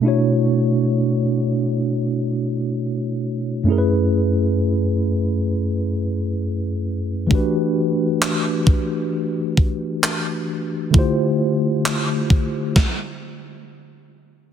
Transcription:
<<
  \new Staff \with { instrumentName = "Tine electric piano" } { \time 4/4 \key b \minor \tempo 4 = 66 <b, a d' e' fis' cis''>1 | <fis, a cis' e' gis' ais' b'>1 | <e a d' fis' g' b'>1 | <d a e' f' g' c''>2 r2 | }
  \new DrumStaff \with { instrumentName = "Drums" } \drummode { \time 4/4 r4 r4 r4 r4 | r4 r4 r4 r4 | bd4 hc8 bd8 r8 bd8 hc4 | bd4 hc8 bd8 <bd sn>4 r4 | }
>>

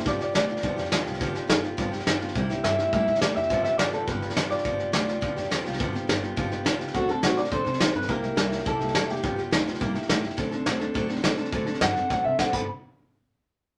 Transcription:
<<
  \new Staff \with { instrumentName = "Clean electric guitar" } { \time 4/4 \key g \mixolydian \tempo 4 = 209 d''8 d''8 d''2 r4 | r1 | r4 e''4 e''4 d''8 e''8~ | e''8 e''8 d''8 a'8 b'4. d''8~ |
d''4 d''2 r4 | r1 | fis'8 a'8 fis'8 d''8 c''4. b'8 | bes'2 a'4. g'8~ |
g'8 r2. r8 | r1 | r4 fis''4 fis''8 e''8 fis''8 b''8 | r1 | }
  \new Staff \with { instrumentName = "Steel-string acoustic guitar" } { \time 4/4 \key g \mixolydian <g, d f b f' g'>8 <f b f' g'>8 <f b f' g'>8 <f b f' g'>8 <g, d f b f' g'>8 <f b f' g'>8 <f b f' g'>8 <f b f' g'>8 | <g, d f b f' g'>8 <f b f' g'>8 <f b f'>8 <f b f' g'>8 <g, d f b f' g'>8 <f b f' g'>8 <f b f' g'>8 <f b f' g'>8 | <c g bes e' g'>8 <bes e' g'>8 <g bes e' g'>8 <bes e' g'>8 <c g bes e' g'>8 <bes e' g'>8 <g bes e' g'>8 <bes e' g'>8 | <g, d f b f' g'>8 <f b f' g'>8 <f b f' g'>8 <f b f' g'>8 <g, d f b f' g'>8 <f b f' g'>8 <f b f' g'>8 <f b f' g'>8 |
<g, d f b f' g'>8 <f b f' g'>8 <f b f' g'>8 <f b f' g'>8 <g, d f b f' g'>8 <f b f' g'>8 <f b f' g'>8 <f b f' g'>8 | <g, d f b f' g'>8 <f b f' g'>8 <f b f' g'>8 <f b f' g'>8 <g, d f b f' g'>8 <f b f' g'>8 <f b f' g'>8 <f b f' g'>8 | <d fis c' d' a'>8 <c' d' a'>8 <fis c' d' a'>8 <c' d' a'>8 <d fis c' d' a'>8 <c' d' a'>8 <fis c' d' a'>8 <c' d' a'>8 | <c g bes e' g'>8 <bes e' g'>8 <g bes e' g'>8 <bes e' g'>8 <c g bes e' g'>8 <bes e' g'>8 <g bes e' g'>8 <bes e' g'>8 |
<g, d f b f' g'>8 <f b f' g'>8 <f b f' g'>8 <f b f' g'>8 <c g bes e' g'>8 <bes e' g'>8 <g bes e' g'>8 <bes e' g'>8 | <d fis c' d' a'>8 <c' d' a'>8 <fis c' d' a'>8 <c' d' a'>8 <d fis c' d' a'>8 <c' d' a'>8 <fis c' d' a'>8 <c' d' a'>8 | <d fis c' d' a'>8 <c' d' a'>8 <d fis c' d' a'>8 <c' d' a'>8 <fis c' d' a'>8 <c' d' a'>8 <d fis c' d' a'>8 <g, d f b d' a'>8 | r1 | }
  \new Staff \with { instrumentName = "Upright bass" } { \clef bass \time 4/4 \key g \mixolydian g,,4 d,4 e,8 f,8 e,8 c,8 | g,,4 g,,4 g,,4 g,,4 | c,4 g,4 a,8 bes,8 a,8 f,8 | g,,4 g,,4 g,,4 g,,4 |
g,,4 d,4 e,8 f,8 e,8 c,8 | g,,4 g,,4 g,,4 cis,4 | d,4 a,4 b,8 c8 b,8 g,8 | c,4 c,4 c,4 f,,4 |
g,,4 d,4 c,8 bes,8 a,8 f,8 | d,4 d,4 d,4 d,4 | d,4 g,8 fis,8 a,8 c8 b,8 g,,8 | r1 | }
  \new DrumStaff \with { instrumentName = "Drums" } \drummode { \time 4/4 <bd sn>8 sn8 <hhp sn>8 sn16 sn16 <bd sn>8 sn16 sn16 <hhp sn>8 sn16 sn16 | <bd sn>8 sn8 <hhp sn>8 sn8 <bd sn>8 sn16 sn16 <hhp sn>8 sn16 sn16 | <bd sn>8 sn8 <hhp sn>8 sn8 <bd sn>8 sn16 sn16 <hhp sn>8 sn16 sn16 | <bd sn>8 sn8 <hhp sn>8 sn8 <bd sn>8 sn16 sn16 <hhp sn>8 sn16 sn16 |
<bd sn>8 sn8 <hhp sn>8 sn8 <bd sn>8 sn16 sn16 <hhp sn>8 sn16 sn16 | <bd sn>8 sn8 <hhp sn>8 sn8 <bd sn>8 sn8 <hhp sn>8 sn16 sn16 | <bd sn>8 sn8 <hhp sn>8 sn16 sn16 <bd sn>8 sn16 sn16 <hhp sn>8 sn16 sn16 | <bd sn>8 sn8 <hhp sn>8 sn16 sn16 <bd sn>8 sn16 sn16 <hhp sn>8 sn16 sn16 |
<bd sn>8 sn8 <hhp sn>8 sn16 sn16 <bd sn>8 sn16 sn16 <hhp sn>8 sn16 sn16 | <bd sn>8 sn8 <hhp sn>8 sn8 <bd sn>8 sn16 sn16 <hhp sn>8 sn16 sn16 | <bd sn>8 sn16 sn16 <hhp bd sn>8 sn8 <bd sn>4 <hhp bd sn>8 <cymc bd>8 | r4 r4 r4 r4 | }
>>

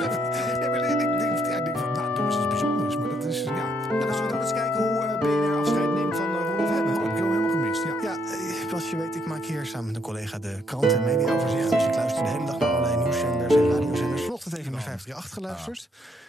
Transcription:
<<
  \new Staff \with { instrumentName = "Oboe" } { \time 4/4 \key a \minor \tempo 4 = 68 e''2 d''4. r8 | a'8 c''8 e''4 d''4 b'4 | b'4 a'2 r4 | r1 | }
  \new Staff \with { instrumentName = "Nylon-string guitar" } { \time 4/4 \key a \minor << { r1 | r1 | r1 | b'8 c''8 e''4 d''4 a'4 | } \\ { b,8 b8 d'8 b8 b,8 gis8 d'8 b8 | c8 a8 c'8 a8 d8 <bes f'>8 e8 <gis e'>8 | <a, c' e'>1 | a,8 e8 c'8 e8 f,8 f8 d'8 f8 | } >> }
>>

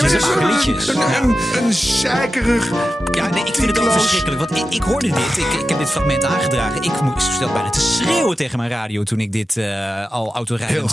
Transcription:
<<
  \new Staff \with { instrumentName = "Trumpet" } { \time 2/4 \key ces \lydian \tempo 4 = 102 b'8 dis''8 dis''8 des''16 b'16 | c''8 r8 a'8. r16 | bes'8 d''8 d''8 bes'8 | ees''4. r8 |
\key fis \major fis'8 ais'8 b'16 cis''16 dis''8 | cis''8 cis''8 fis'8 gis'8 | fis'8 gis'8 ais'8 cis''8 | }
  \new Staff \with { instrumentName = "Accordion" } { \time 2/4 \key ces \lydian r8 <b dis' fis'>8 r8 <b dis' fis'>8 | r8 <a c' f'>8 r8 <a c' f'>8 | r8 <bes d' f'>8 r8 <bes d' f'>8 | r8 <bes ees' ges'>8 r8 <bes ees' ges'>8 |
\key fis \major r8 <ais cis' fis'>8 r8 <ais cis' fis'>8 | r8 <ais cis' fis'>8 r8 <ais cis' fis'>8 | r8 <ais dis' fis'>8 r8 <ais dis' fis'>8 | }
  \new Staff \with { instrumentName = "Tuba" } { \clef bass \time 2/4 \key ces \lydian b,,4 aes,,4 | a,,4 c,4 | bes,,4 f,4 | ees,4 f,8 ees,16 f,16 |
\key fis \major fis,4 cis,4 | fis,4 cis,4 | fis,4 ais,,4 | }
  \new DrumStaff \with { instrumentName = "Drums" } \drummode { \time 2/4 bd8 sn8 bd8 sn16 sn16 | bd8 sn8 bd8 sn16 sn16 | bd8 sn8 bd8 sn16 sn16 | bd8 sn8 bd8 sn16 sn16 |
bd8 sn8 bd8 sn8 | bd8 sn8 <bd sn>8 sn8 | bd8 sn16 sn16 bd8 sn8 | }
>>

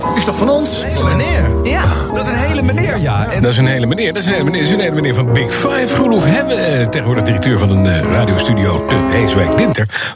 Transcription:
\new Staff \with { instrumentName = "Upright piano" } { \time 6/8 \key gis \minor \tempo 4. = 64 << { <b' gis'' b''>4. <cis'' ais'' cis'''>4. | <gis' dis'' gis''>2~ <gis' dis'' gis''>8 r8 | \key b \major fis4. ais4 cis'8 | dis'4. b4. |
gis4. bis4 dis'8 | } \\ { dis,8 <gis b dis'>4 dis,8 <g ais e'>4 | gis,8 <gis b dis'>4. <gis b dis'>4 | b,,8 <dis' fis' b'>8 <dis' fis' b'>8 ais,,8 <e' fis' cis''>8 <e' fis' cis''>8 | b,,8 <dis' b' dis''>8 <dis' b' dis''>8 <dis' b' dis''>8 <dis' b' dis''>8 <dis' b' dis''>8 |
cis,8 <e' gis' cis''>8 <e' gis' cis''>8 bis,,8 <fis' gis' dis''>8 <fis' gis' dis''>8 | } >> }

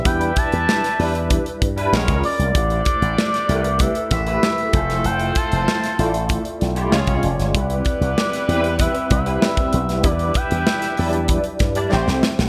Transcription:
<<
  \new Staff \with { instrumentName = "Analog synth lead" } { \time 4/4 \key a \minor \tempo 4 = 96 g''8 a''4. r4. d''8~ | d''2 e''8 e''4. | g''8 a''4. r4. d''8~ | d''2 e''8 e''4. |
d''8 g''4. r2 | }
  \new Staff \with { instrumentName = "Horn section" } { \time 4/4 \key a \minor <e' g' b' e''>2~ <e' g' b' e''>8 r8 <des' aes' bes' des''>8 r8 | <d' g' a' d''>2. r8 <c' f' a' c''>8~ | <c' f' a' c''>2~ <c' f' a' c''>8 r8 <cis' eis' gis' cis''>8 r8 | <b e' g' b'>2.~ <b e' g' b'>8 r8 |
<e' g' b' e''>2~ <e' g' b' e''>8 r8 <c' e' g' c''>8 r8 | }
  \new Staff \with { instrumentName = "Tine electric piano" } { \time 4/4 \key a \minor <g d' e' b'>4. <g d' e' b'>4~ <g d' e' b'>16 <g d' e' b'>16 <aes des' f' bes'>4 | <a e' g' b' c''>4. <a e' g' bes' b'>4~ <a e' g' bes' b'>16 <a e' g' b'>8. <a e' f' c''>8~ | <a e' f' c''>4. <a e' f' d''>4~ <a e' f' d''>16 <a e' f' g'>16 <gis cis' eis' cis''>4 | <g c' e' a' b'>4. <g c' e' b'>4~ <g c' e' b'>16 <g c' e' b'>4~ <g c' e' b'>16 |
<g d' e' bes' b'>4. <fis g d' e' d''>4~ <fis g d' e' d''>16 <g d' e' d''>16 <a c' g' c''>4 | }
  \new Staff \with { instrumentName = "Slap bass" } { \clef bass \time 4/4 \key a \minor e,8 r16 e,16 r8 e,8. r16 g,8 bes,,16 des,16 r16 c,16 | a,,8 r16 a,,16 r8 c,8. r16 a,,8 r8 f,,8 | f,,8 r16 f,,16 r8 a,,8. r16 b,,8 cis,16 bis,,16 eis,,16 g,,16 | c,8 r16 c,16 r8 e,8. r16 c,8 r8 b,,8 |
e,8 r16 e,16 r8 e,8. r16 g,8 a,,16 c,16 r16 b,,16 | }
  \new DrumStaff \with { instrumentName = "Drums" } \drummode { \time 4/4 <hh bd>16 hh16 <hh bd>16 hh16 sn16 <hh sn>16 hho16 hh16 <hh bd>16 hh16 <hh bd>16 hh16 sn16 <hh bd>16 hho16 hh16 | <hh bd>16 hh16 <hh bd>16 hh16 sn16 <hh sn>16 hh16 hh16 <hh bd>16 hh16 <hh bd sn>16 hh16 sn16 hh16 <hh bd>16 <hh sn>16 | hh16 hh16 <hh bd>16 hh16 sn16 <hh sn>16 hh16 hh16 <hh bd>16 hh16 <hh sn>16 hh16 sn16 <hh bd>16 hh16 <hh sn>16 | <hh bd>16 hh16 <hh bd>16 hh16 sn16 <hh sn>16 hh16 hh16 <hh bd>16 hh16 <hh bd>16 hh16 sn16 <hh bd>16 hh16 <hh sn>16 |
<hh bd>16 hh16 <hh bd>16 hh16 sn16 <hh sn>16 hho16 hh16 <hh bd>16 hh16 <hh bd sn>16 hh16 sn16 sn16 sn16 sn16 | }
>>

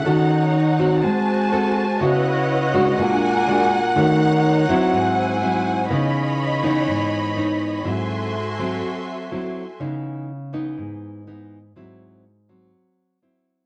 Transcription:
<<
  \new Staff \with { instrumentName = "String section" } { \time 4/4 \key cis \minor \tempo 4 = 123 <dis' cis'' fis''>2 <fis' bis' gis'' a''>2 | <e' b' cis'' dis'' fis''>2 <d' ais' gis''>2 | <dis' cis''>2 <e' bis' gis''>2 | <cis'' dis'' b''>1 |
<fis' a' e'' gis'' bis''>1 | r1 | r1 | }
  \new Staff \with { instrumentName = "Nylon-string guitar" } { \time 4/4 \key cis \minor << { <cis' fis' a'>4 r8 <bis fis'>4. <bis fis' a'>8 r8 | <b e' fis'>4. <gis d' fis'>4. <gis d' fis'>8 r8 | <a cis' fis'>4. <fis bis e'>4. <fis bis e'>4 | <e b dis'>4. <e b dis'>4. <e b dis'>4 |
<fis bis e'>4 r8 <fis bis>4. <fis bis e'>8 r8 | <e b dis'>4 r8 <e b dis'>4. <e b dis'>8 r8 | <fis bis e'>4 r8 <fis bis>4. <fis bis e'>4 | } \\ { dis2 gis2 | cis2 ais,2 | dis2 gis,2 | cis2 gis,2 |
gis,2 r2 | cis2 gis,2 | gis,2 r2 | } >> }
>>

